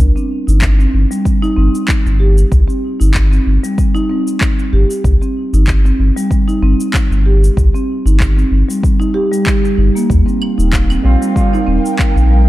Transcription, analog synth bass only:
0.00 0.11 C2 loud
0.48 0.86 G1 medium
0.94 1.05 G1 medium
1.57 1.69 G1 medium
2.06 2.44 G1 medium
2.52 2.63 C2 medium
3.01 3.39 G1 medium
3.46 3.58 G1 medium
4.73 4.84 G1 loud
5.04 5.16 C2 loud
5.53 5.92 G1 medium
5.99 6.11 G1 medium
6.62 6.74 G1 medium
7.11 7.49 G1 loud
7.57 7.68 C2 loud
8.05 8.44 G1 medium
8.51 8.63 G1 medium
9.78 9.89 G1 medium
10.10 10.21 D#2 medium
10.58 10.97 D#1 medium
11.04 11.16 A#1 medium
11.67 11.79 D#1 medium
12.16 12.48 A#1 medium

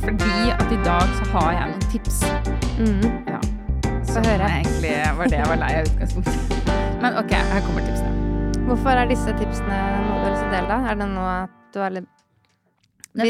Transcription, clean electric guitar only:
0.03 0.10 G3 medium
0.03 0.10 A#3 medium
0.03 0.10 D#4 medium
0.03 0.10 G4 medium
0.60 0.73 F3 medium
0.60 0.73 A#3 medium
0.60 0.73 D4 medium
0.60 0.73 G4 medium
0.83 0.91 F3 soft
0.83 0.91 A#3 medium
0.83 0.90 D4 medium
0.83 0.90 G4 medium
1.41 1.53 F3 medium
1.41 1.54 A#3 medium
1.41 1.54 D4 loud
1.41 1.54 G4 medium
1.65 1.73 F3 medium
1.65 1.72 A#3 medium
1.65 1.72 D4 medium
1.65 1.72 G4 medium
2.22 2.35 F3 medium
2.22 2.35 A#3 medium
2.22 2.35 D4 medium
2.22 2.35 G4 medium
2.46 2.53 F3 soft
2.46 2.53 A#3 medium
2.46 2.53 D4 medium
2.46 2.52 G4 medium
3.03 3.15 F3 medium
3.03 3.16 A#3 medium
3.03 3.16 D4 medium
3.03 3.16 G4 medium
3.27 3.34 F3 medium
3.27 3.34 A#3 medium
3.27 3.34 D4 medium
3.27 3.34 G4 medium
3.83 3.96 D#3 medium
3.83 3.97 A#3 medium
3.83 3.97 C4 medium
3.83 3.97 G4 loud
4.08 4.15 D#3 medium
4.08 4.15 A#3 soft
4.08 4.15 C4 medium
4.08 4.15 G4 medium
4.64 4.77 D#3 medium
4.64 4.78 A#3 medium
4.64 4.78 C4 medium
4.64 4.78 G4 medium
4.89 4.96 D#3 medium
4.89 4.96 A#3 medium
4.89 4.96 C4 medium
4.89 4.96 G4 medium
5.46 5.58 D#3 medium
5.46 5.59 A#3 medium
5.46 5.59 C4 medium
5.46 5.59 G4 medium
5.69 5.77 D#3 medium
5.69 5.77 A#3 soft
5.69 5.76 C4 medium
5.69 5.76 G4 medium
6.26 6.39 D#3 medium
6.26 6.39 A#3 medium
6.26 6.40 C4 medium
6.26 6.40 G4 medium
6.51 6.58 D#3 medium
6.51 6.58 A#3 medium
6.51 6.57 C4 medium
6.51 6.57 G4 medium
6.66 7.30 F3 medium
6.66 7.32 A#3 medium
6.66 7.33 D4 medium
6.71 7.33 G4 loud
7.30 11.40 F3 medium
7.30 11.41 A#3 medium
7.30 11.42 D4 medium
7.35 11.43 G4 medium

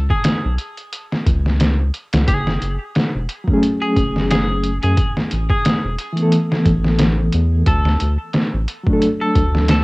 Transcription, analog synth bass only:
0.45 0.58 B1 medium
1.27 1.91 C#2 medium
2.14 2.26 C#2 medium
2.29 2.58 F#1 loud
2.62 2.78 F#1 medium
3.15 3.28 E1 medium
3.97 4.79 F#1 medium
4.84 4.96 F#2 medium
5.33 5.48 A1 medium
5.84 5.97 E1 medium
6.66 7.31 A1 medium
7.34 7.64 E2 medium
7.67 7.97 D2 loud
8.02 8.18 D2 medium
8.54 8.67 A1 medium
9.36 9.84 D2 medium

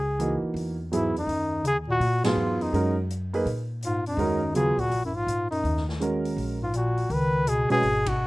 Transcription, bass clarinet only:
0.92 1.14 G#2 medium
1.16 1.61 F#2 medium
1.64 1.75 C#3 medium
1.88 2.22 A#2 medium
2.24 2.61 G#2 medium
2.59 2.96 F#2 medium
3.84 4.05 G#2 medium
4.07 4.52 F#2 medium
4.54 4.79 C#3 medium
4.78 5.04 A#2 medium
5.04 5.16 F#2 medium
5.14 5.50 G#2 medium
5.50 5.85 F#2 medium
6.61 6.73 G#2 medium
6.74 7.12 A#2 medium
7.11 7.48 D#3 medium
7.47 7.70 B2 medium
7.70 8.06 B2 medium
8.06 8.27 B2 medium

